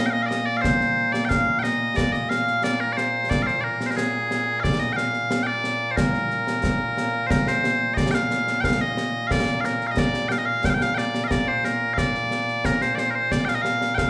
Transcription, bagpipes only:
Already playing: A#2 A#3
0.06 G5
0.10 D#5 F5
0.23 D5 F5
0.29 D#5
0.46 D5
0.57 F5
0.61 C5
1.12 D5
1.25 F5 G5
1.59 D#5 G5
1.97 D5
2.13 D#5
2.30 F5
2.64 D5
2.80 A#4
2.93 D5
2.97 C5
3.30 D5
3.43 F5
3.47 C5
3.61 A#4 D5
3.87 C5
3.91 A#4
3.96 G#4
4.60 D5 F5
4.80 D#5
4.93 F5 G5
5.43 D5 G5
5.91 C5
5.97 A#4
7.27 A#4 C5
7.48 C5
7.94 D5 D#5
8.11 F5 G5
8.60 F5 G5
8.81 D#5
9.27 F5
9.32 D5
9.61 F5
9.65 A#4
9.87 F5
9.91 D#5
9.99 D5
10.29 F5 G5
10.38 D#5
10.46 F5
10.65 G5
10.70 F5
10.74 G5
10.82 F5
10.94 D5 G5
11.24 D#5 F5
11.32 D5
11.48 C5
11.65 A#4
11.94 F5
11.98 D5
12.65 A#4
12.82 C5
12.95 C5 D5
13.11 A#4
13.15 C5
13.32 D5
13.45 F5 G5
13.55 D#5
13.62 F5
13.94 F5 G5

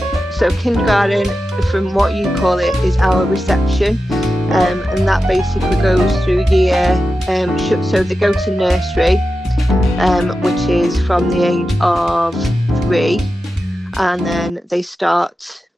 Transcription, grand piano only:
0.01 C#5
0.15 D5
0.39 B4
0.75 D3 G3 C4 E4 B4
0.91 A4
1.10 B4
1.15 C5
1.28 D5
1.52 B4
1.66 C5
2.02 E5
2.24 C#3 F#3 B3 E4 D5
2.40 D#5
2.62 C#5
2.78 A4
3.01 A#4
3.11 D3 G3 C4 E4
3.48 D3 G3 C4 E4
4.09 E3 A3 D4 F#4
4.48 E3 A3 D4 F#4 C#5
4.64 D5
4.88 D#5
5.01 E5
5.24 F#5
5.39 G#5
5.61 F3 A#3 D#4 G4 G5
5.78 F5
5.97 D3 G3 C4 G4 D#5
6.14 D5
6.37 E5
6.52 F5
6.73 G5
6.85 E3 A3 D4 F#4 F#5
7.47 E3 A3 D4 F#4
8.22 D5
8.36 D#5
8.59 E5
8.73 F5
8.97 F#5
9.69 G2 F#3 B3 E4 A4
9.83 D3 F#3 B3
10.08 D4
10.20 E4
10.42 B3 D4
10.46 F#3
10.81 E3 A3 D4 F#4
11.17 D3 G3 A#3 C4
11.21 F3 F4
12.32 D3 G3 C4 E4
12.69 D3 G3 C4 E4
14.18 D3 G3 C4 E4

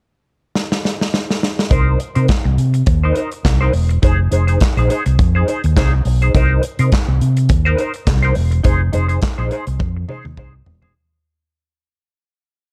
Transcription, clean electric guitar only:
1.70 D#4 A#4 C5
1.99 muted clean electric guitar stroke
2.15 D#4 A#4 C5
2.28 muted clean electric guitar stroke
2.44 muted clean electric guitar stroke
2.74 muted clean electric guitar stroke
2.87 muted clean electric guitar stroke
3.03 D#4 A#4 C5
3.16 D#4 A#4 C5
3.32 muted clean electric guitar stroke
3.44 muted clean electric guitar stroke
3.61 D#4 A#4 C5
3.74 muted clean electric guitar stroke
3.89 muted clean electric guitar stroke
4.02 D#4 G#4 C5
4.31 D#4 G#4 C5
4.47 D#4 G#4 C5
4.61 muted clean electric guitar stroke
4.77 D#4 G#4 C5
4.90 D#4 G#4 C5
5.06 muted clean electric guitar stroke
5.19 muted clean electric guitar stroke
5.35 D#4 G#4 C5
5.48 D#4 G#4 C5
5.65 muted clean electric guitar stroke
5.76 D#4 G#4 C5
5.94 muted clean electric guitar stroke
6.06 muted clean electric guitar stroke
6.22 D#4 G#4 C5
6.35 D#4 A#4 C5
6.64 muted clean electric guitar stroke
6.79 D#4 A#4 C5
6.92 muted clean electric guitar stroke
7.09 muted clean electric guitar stroke
7.37 muted clean electric guitar stroke
7.50 muted clean electric guitar stroke
7.65 D#4 A#4 C5
7.79 D#4 A#4 C5
7.94 muted clean electric guitar stroke
8.07 muted clean electric guitar stroke
8.23 D#4 A#4 C5
8.35 muted clean electric guitar stroke
8.51 muted clean electric guitar stroke
8.64 D#4 G#4 C5
8.93 D#4 G#4 C5
9.08 D#4 G#4 C5
9.21 muted clean electric guitar stroke
9.38 D#4 G#4 C5
9.51 D#4 G#4 C5
9.67 muted clean electric guitar stroke
9.80 muted clean electric guitar stroke
9.96 muted clean electric guitar stroke
10.08 D#4 G#4 C5
10.25 muted clean electric guitar stroke
10.38 D#4 G#4 C5
10.54 muted clean electric guitar stroke
10.66 muted clean electric guitar stroke
10.82 D#4 G#4 C5

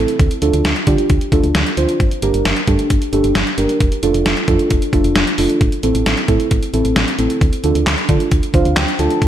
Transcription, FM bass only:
0.20 D2
0.42 D2
0.53 D2
0.65 D2
0.87 D3
1.10 D2
1.32 D2
1.44 D2
1.55 D2
1.77 D2
2.00 G1
2.23 G1
2.34 G1
2.45 G1
2.68 G2
2.90 G1
3.13 G1
3.24 G1
3.35 G1
3.58 G1
3.81 F1
4.03 F1
4.14 F1
4.26 F1
4.48 F2
4.71 F1
4.93 F1
5.04 F1
5.16 F1
5.38 F1
5.61 A1
5.83 A1
5.95 A1
6.06 A1
6.28 A2
6.51 A1
6.74 A1
6.85 A1
6.96 A1
7.19 A1
7.41 D2
7.64 D2
7.75 D2
7.86 D2
8.09 D3
8.32 D2
8.54 D2
8.65 D2
8.77 D2
8.99 D2
9.22 G1

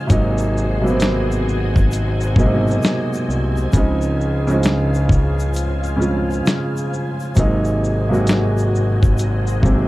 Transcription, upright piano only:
Already playing: C#3 F3 G#3 C4 D4 D#4
0.07 C3 F#3 G#3 A#3
0.11 D#4
0.82 C3 F#3 G#3 A#3
0.86 B3
0.92 C4
2.36 B2 F#3 G#3 A#3 D#4
2.42 C3
3.73 C#3 F3 G#3 C4
3.77 D#4
4.47 C#3 F3 G#3 C4
4.51 D#4
5.96 C#3 F3 G#3 C4
6.01 F4
7.35 C3 F#3 G#3 A#3 D#4
8.09 C3 F#3 G#3 A#3
8.13 F#4
9.62 C3 F#3 G#3 A#3
9.66 C4

